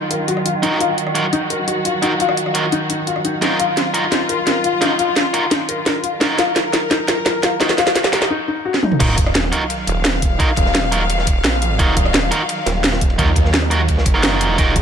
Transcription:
Already playing: string section D#3 F#3 F4
0.11 felt piano A#4, closed hi-hat
0.28 felt piano F#4, closed hi-hat
0.37 cross-stick
0.45 felt piano F4, closed hi-hat
0.62 distorted electric guitar D#4 F4 F#4 A#4, felt piano D#4, string section F#4, closed hi-hat
0.80 felt piano F4, closed hi-hat
0.98 closed hi-hat
1.07 cross-stick
1.15 distorted electric guitar D#4 F4 F#4 A#4, closed hi-hat
1.33 felt piano D#4, closed hi-hat
1.50 felt piano A#4, closed hi-hat
1.68 felt piano F#4, closed hi-hat
1.85 felt piano F4, closed hi-hat
2.02 distorted electric guitar D#4 F4 F#4 A#4, felt piano D#4, closed hi-hat
2.20 felt piano F4, closed hi-hat
2.29 cross-stick
2.37 closed hi-hat
2.46 cross-stick
2.54 distorted electric guitar D#4 F4 F#4 A#4, closed hi-hat
2.72 felt piano D#4, closed hi-hat
2.90 felt piano D#4, closed hi-hat
3.07 felt piano F4, closed hi-hat
3.16 cross-stick
3.25 felt piano D#4, closed hi-hat
3.41 distorted electric guitar D#4 F4 F#4 A#4, felt piano D#4, string section F4, snare, closed hi-hat
3.59 felt piano F4, closed hi-hat
3.77 snare, closed hi-hat
3.94 distorted electric guitar D#4 F4 F#4 A#4, closed hi-hat
4.12 felt piano D#4, snare, closed hi-hat
4.29 felt piano A#4, closed hi-hat
4.47 felt piano A#4, snare, closed hi-hat
4.64 felt piano F4, closed hi-hat
4.81 distorted electric guitar D#4 F4 F#4 A#4, felt piano D#4, snare, closed hi-hat
4.99 felt piano F4, closed hi-hat
5.16 snare, closed hi-hat
5.34 distorted electric guitar D#4 F4 F#4 A#4, closed hi-hat
5.51 felt piano D#4, snare, closed hi-hat
5.69 felt piano A#4, closed hi-hat
5.86 felt piano A#4, snare, closed hi-hat
6.04 felt piano F4, closed hi-hat
6.21 distorted electric guitar D#4 F4 F#4 A#4, felt piano D#4, string section A#4, snare, closed hi-hat
6.38 felt piano F4, snare, closed hi-hat
6.56 snare, closed hi-hat
6.73 snare, closed hi-hat
6.91 felt piano D#4, snare, closed hi-hat
7.08 felt piano A#4, snare, closed hi-hat
7.26 felt piano A#4, snare, closed hi-hat
7.43 felt piano F4, snare, closed hi-hat
7.60 distorted electric guitar D#4 F4 F#4 A#4, felt piano D#4, snare, closed hi-hat
7.69 snare
7.78 felt piano F4, snare, closed hi-hat
7.87 snare
7.96 snare, closed hi-hat
8.04 snare
8.13 distorted electric guitar D#4 F4 F#4 A#4, snare, closed hi-hat
8.22 snare
8.30 felt piano D#4
8.48 felt piano D#4
8.65 felt piano F#4
8.74 snare
8.83 felt piano D#4, mid tom
8.92 mid tom
9.00 detuned saw bass D#1, string section D#3 F#3 F5, distorted electric guitar D#4 F4 F#4 A#4, kick, closed hi-hat, crash, ride, sub drop
9.18 kick, closed hi-hat, ride
9.26 cross-stick, ride
9.34 detuned saw bass D#1, snare, closed hi-hat, ride
9.44 cross-stick, snare
9.52 distorted electric guitar D#4 F4 F#4 A#4, closed hi-hat, ride
9.70 closed hi-hat, ride
9.87 detuned saw bass D#1, closed hi-hat, ride
10.04 snare, closed hi-hat, ride
10.22 kick, closed hi-hat, ride
10.39 distorted electric guitar D#4 F4 F#4 A#4, kick, closed hi-hat, ride
10.56 detuned saw bass D#1, kick, closed hi-hat, ride
10.66 snare
10.75 snare, closed hi-hat, ride
10.83 cross-stick
10.92 distorted electric guitar D#4 F4 F#4 A#4, closed hi-hat, ride
11.10 closed hi-hat, ride
11.19 snare
11.27 kick, closed hi-hat, ride
11.44 detuned saw bass A#1, snare, closed hi-hat, ride
11.62 closed hi-hat, ride
11.79 detuned saw bass D#1, distorted electric guitar D#4 F4 F#4 A#4, kick, closed hi-hat, ride
11.97 kick, closed hi-hat, ride
12.06 cross-stick, ride
12.14 detuned saw bass D#1, snare, closed hi-hat, ride
12.23 cross-stick, snare
12.31 distorted electric guitar D#4 F4 F#4 A#4, closed hi-hat, ride
12.49 closed hi-hat, ride
12.66 detuned saw bass D#1, snare, closed hi-hat, ride
12.84 snare, closed hi-hat, ride
12.92 snare, ride
13.01 kick, closed hi-hat
13.10 ride
13.18 detuned saw bass D#2, distorted electric guitar D#4 F4 F#4 A#4, kick, closed hi-hat, ride
13.36 kick, closed hi-hat, ride
13.45 snare
13.54 snare, closed hi-hat, ride
13.62 cross-stick
13.71 detuned saw bass D#2, distorted electric guitar D#4 F4 F#4 A#4, closed hi-hat, ride
13.88 kick, closed hi-hat, ride
13.98 snare
14.05 detuned saw bass F#1, kick, closed hi-hat, ride
14.14 distorted electric guitar D#4 F4 F#4 A#4
14.23 snare, closed hi-hat, ride
14.32 cross-stick
14.41 closed hi-hat, ride
14.58 detuned saw bass D#1, string section G#3, distorted electric guitar D#4 F4 F#4 A#4, kick, closed hi-hat, ride
14.76 kick, closed hi-hat, ride

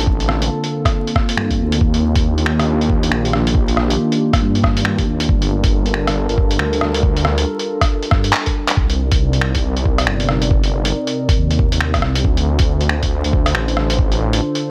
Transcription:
Already playing: detuned saw bass A1, ambient pad D3 A#3 C4 F4 A4
0.07 kick
0.20 closed hi-hat
0.29 cross-stick
0.42 closed hi-hat
0.64 closed hi-hat
0.85 kick, cross-stick, closed hi-hat
1.07 closed hi-hat
1.16 kick, cross-stick
1.29 closed hi-hat
1.37 detuned saw bass G2, finger snap
1.51 kick, closed hi-hat
1.59 detuned saw bass D2
1.72 closed hi-hat
1.80 detuned saw bass D#2, ambient pad D#3 D4 G4, kick
1.94 closed hi-hat
2.16 kick, closed hi-hat
2.38 closed hi-hat
2.46 finger snap
2.60 cross-stick, closed hi-hat
2.80 detuned saw bass D#2, closed hi-hat
2.90 kick
3.03 closed hi-hat
3.11 detuned saw bass A#1, finger snap
3.25 closed hi-hat
3.33 cross-stick
3.47 closed hi-hat
3.55 kick
3.68 closed hi-hat
3.77 cross-stick
3.90 closed hi-hat
4.12 closed hi-hat
4.33 kick, cross-stick, closed hi-hat
4.41 detuned saw bass G2
4.55 closed hi-hat
4.64 kick, cross-stick
4.77 closed hi-hat
4.85 finger snap
4.98 kick, closed hi-hat
5.06 detuned saw bass D#2
5.20 closed hi-hat
5.29 detuned saw bass G1, ambient pad G3 F4 A4 A#4, kick
5.42 closed hi-hat
5.64 kick, closed hi-hat
5.86 closed hi-hat
5.94 finger snap
6.08 cross-stick, closed hi-hat
6.29 detuned saw bass G1, closed hi-hat
6.38 kick
6.51 closed hi-hat
6.59 detuned saw bass D2, finger snap
6.73 closed hi-hat
6.81 cross-stick
6.94 closed hi-hat
7.03 kick
7.17 closed hi-hat
7.25 cross-stick
7.38 closed hi-hat
7.59 closed hi-hat
7.81 kick, cross-stick, closed hi-hat
8.03 closed hi-hat
8.11 detuned saw bass G2, kick, cross-stick
8.24 closed hi-hat
8.33 finger snap, clap
8.46 kick, closed hi-hat
8.68 clap, closed hi-hat
8.77 detuned saw bass C2, ambient pad C3 C4 D#4 A#4 D5, kick
8.90 closed hi-hat
9.12 kick, closed hi-hat
9.33 closed hi-hat
9.41 finger snap
9.55 kick, closed hi-hat
9.76 detuned saw bass C2, closed hi-hat
9.86 kick
9.98 cross-stick, closed hi-hat
10.07 detuned saw bass G1, finger snap
10.20 closed hi-hat
10.29 cross-stick
10.42 closed hi-hat
10.51 kick
10.63 closed hi-hat
10.85 closed hi-hat
11.07 closed hi-hat
11.29 kick, closed hi-hat
11.38 detuned saw bass D#2
11.51 closed hi-hat
11.59 kick
11.72 closed hi-hat
11.80 finger snap
11.94 kick, cross-stick, closed hi-hat
12.02 detuned saw bass C2, cross-stick
12.15 closed hi-hat
12.24 detuned saw bass D2, ambient pad D3 D4 F4 A4 C5, kick
12.37 closed hi-hat
12.59 kick, closed hi-hat
12.81 closed hi-hat
12.89 finger snap
13.03 kick, closed hi-hat
13.24 detuned saw bass D2, closed hi-hat
13.33 kick
13.46 cross-stick, closed hi-hat
13.55 detuned saw bass A1, finger snap
13.68 closed hi-hat
13.77 cross-stick
13.90 closed hi-hat
13.99 kick
14.12 closed hi-hat
14.33 closed hi-hat
14.55 closed hi-hat

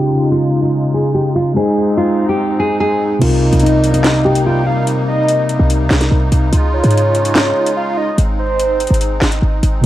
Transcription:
Already playing: tine electric piano C#3 C#4 D#4 F4, accordion C#3 G#3 D#4 F4, nylon-string guitar G4
0.32 nylon-string guitar F4
0.63 nylon-string guitar F4
0.94 nylon-string guitar G#4
1.14 nylon-string guitar G4
1.35 nylon-string guitar F4
1.54 accordion G#2 G#3 C4, tine electric piano G#3 D#4 C5, nylon-string guitar G#4
1.58 tine electric piano D#5
1.97 nylon-string guitar F4
2.29 nylon-string guitar G4
2.60 nylon-string guitar G#4
2.80 nylon-string guitar G#4
3.19 808-style bass C2, tine electric piano C3 C4 D#4, accordion C3 G3 A#3 D#4, nylon-string guitar F4, closed hi-hat, crash
3.23 tine electric piano A#4
3.42 soft synth lead D#5
3.53 808-style bass C2, closed hi-hat
3.60 nylon-string guitar D#4, closed hi-hat
3.66 closed hi-hat
3.84 closed hi-hat
3.93 nylon-string guitar D#4, closed hi-hat
4.04 snare, clap, closed hi-hat
4.25 nylon-string guitar G4
4.35 closed hi-hat
4.46 nylon-string guitar F4, soft synth lead G5
4.66 nylon-string guitar D#4, soft synth lead F5
4.87 closed hi-hat
5.08 soft synth lead D#5
5.28 closed hi-hat
5.49 closed hi-hat
5.60 808-style bass C2
5.70 closed hi-hat
5.80 808-style bass C#2
5.91 808-style bass C2, snare, clap
6.01 snare, closed hi-hat
6.11 808-style bass C2
6.32 808-style bass C2, closed hi-hat
6.53 808-style bass C#2, accordion C#3 G#3 F4, closed hi-hat
6.73 soft synth lead C#5
6.84 808-style bass G#2, closed hi-hat
6.91 closed hi-hat
6.97 closed hi-hat
7.15 closed hi-hat
7.25 closed hi-hat
7.35 snare, clap, closed hi-hat
7.66 closed hi-hat
7.77 soft synth lead F5
7.97 soft synth lead D#5
8.18 808-style bass G#1, accordion C4, closed hi-hat
8.39 soft synth lead C5
8.60 closed hi-hat
8.80 closed hi-hat
8.87 808-style bass G#1, closed hi-hat
8.94 closed hi-hat
9.01 closed hi-hat
9.22 808-style bass G#1, snare, clap
9.32 closed hi-hat
9.42 808-style bass G#1
9.63 808-style bass G#1, closed hi-hat
9.81 tine electric piano C3

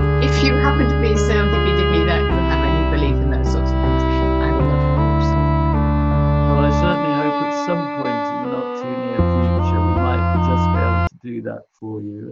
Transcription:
0.00 fingered electric bass D2, grand piano D3, tenor saxophone G#4
0.37 grand piano G#3
0.75 grand piano D4
1.15 grand piano G#3, tenor saxophone G#4
1.53 grand piano F4
1.91 grand piano G#3
2.29 fingered electric bass C2, grand piano C3, tenor saxophone E4
2.68 grand piano G3
3.06 grand piano C3
3.46 grand piano G3, tenor saxophone E4
3.83 grand piano C3
4.22 grand piano G3
4.60 fingered electric bass D2, grand piano D3, tenor saxophone C4
4.97 grand piano A3, tenor saxophone E4
5.35 grand piano D3
5.74 grand piano A3, tenor saxophone D4
6.11 grand piano D3
6.49 grand piano A3
8.04 tenor saxophone D4
8.44 tenor saxophone B3
8.81 tenor saxophone C4
9.18 fingered electric bass F2, grand piano F3
9.57 grand piano F3, tenor saxophone D#4
9.96 fingered electric bass F2, grand piano F3, tenor saxophone F4
10.35 grand piano F3, tenor saxophone D#4
10.74 grand piano F3, tenor saxophone F4

